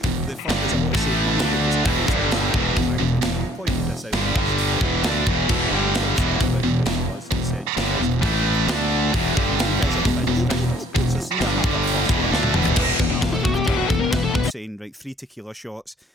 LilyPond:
<<
  \new Staff \with { instrumentName = "Lead electric guitar" } { \time 4/4 \key e \minor \tempo 4 = 132 r1 | r1 | r1 | r1 |
r1 | r1 | r1 | r4 r16 a'16 fis'16 g'16 g'16 fis'16 a'16 ais'16 b'16 a'16 b'16 dis''16 | }
  \new Staff \with { instrumentName = "Distorted electric guitar" } { \clef bass \time 4/4 \key e \minor <e, b,>8 r8 <g, d g>8 <e, b,>8 <a, e a>4 <d a d'>4 | <e, b, e>8 <g, d g>4 <e, b, e>8 <e, b,>8 <e, b,>8 <e, b,>8 r8 | <e, b,>8 r8 <g, d g>8 <g, d g>4 <e, b, e>8 <d a d'>8 <e, b, e>8 | <e, b, e>8 <g, d g>4 <e, b, e>8 <e, b,>8 <e, b,>8 <e, b,>8 r8 |
<e, b,>8 r8 <g, d g>8 <e, b,>8 <a, e a>4 <d a d'>4 | <e, b, e>8 <g, d g>4 <e, b, e>8 <e, b,>8 <e, b,>8 <e, b,>8 r8 | <e, b,>8 r8 <g, d g>8 <g, d g>4 <e, b, e>8 <d a d'>8 <e, b, e>8 | <e, b, e>8 <e, b,>16 <e, b,>16 <e, b,>8 <e, b,>16 <e, b,>16 <e, b, e>8 <e, b,>16 <e, b,>16 <e, b,>8 <e, b,>16 <e, b,>16 | }
  \new Staff \with { instrumentName = "Distorted electric guitar" } { \clef bass \time 4/4 \key e \minor <e, b,>8 r8 <g, d g>8 <e, b,>8 <a, e a>4 <d a d'>4 | <e, b, e>8 <g, d g>4 <e, b, e>8 <e, b,>8 <e, b,>8 <e, b,>8 r8 | <e, b,>8 r8 <g, d g>8 <g, d g>4 <e, b, e>8 <d a d'>8 <e, b, e>8 | <e, b, e>8 <g, d g>4 <e, b, e>8 <e, b,>8 <e, b,>8 <e, b,>8 r8 |
<e, b,>8 r8 <g, d g>8 <e, b,>8 <a, e a>4 <d a d'>4 | <e, b, e>8 <g, d g>4 <e, b, e>8 <e, b,>8 <e, b,>8 <e, b,>8 r8 | <e, b,>8 r8 <g, d g>8 <g, d g>4 <e, b, e>8 <d a d'>8 <e, b, e>8 | r1 | }
  \new Staff \with { instrumentName = "Fingered electric bass" } { \clef bass \time 4/4 \key e \minor e,,8 r8 g,,8 e,,8 a,,4 d,4 | e,,8 g,,4 e,,8 e,,8 e,,8 e,,8 r8 | e,,8 r8 g,,8 g,,4 e,,8 d,8 e,,8 | e,,8 g,,4 e,,8 e,,8 e,,8 e,,8 r8 |
e,,8 r8 g,,8 e,,8 a,,4 d,4 | e,,8 g,,4 e,,8 e,,8 e,,8 e,,8 r8 | e,,8 r8 g,,8 g,,4 e,,8 d,8 e,,8 | e,,8 e,,8 e,,8 e,,8 e,,8 e,,8 e,,8 e,,8 | }
  \new DrumStaff \with { instrumentName = "Drums" } \drummode { \time 4/4 <hho bd>4 <hho sn>4 <hho bd>4 <hho sn>4 | <hho bd>8 bd8 <hho sn>8 bd8 <hho bd>4 <hho sn>4 | <hho bd>4 <hho sn>8 bd8 hho8 bd8 <hho sn>8 bd8 | <cymc bd>4 <hho sn>8 bd8 <hho bd>4 <hho sn>4 |
<hho bd>4 <hho sn>4 <hho bd>4 <hho sn>4 | <hho bd>8 bd8 <hho sn>8 bd8 <hho bd>4 <hho sn>4 | <hho bd>4 <hho sn>8 bd8 hho8 bd8 sn16 tommh16 toml16 tomfh16 | <cymc bd>8 bd8 <cymc bd sn>8 bd8 <cymc bd>8 bd8 <cymc bd sn>8 bd8 | }
>>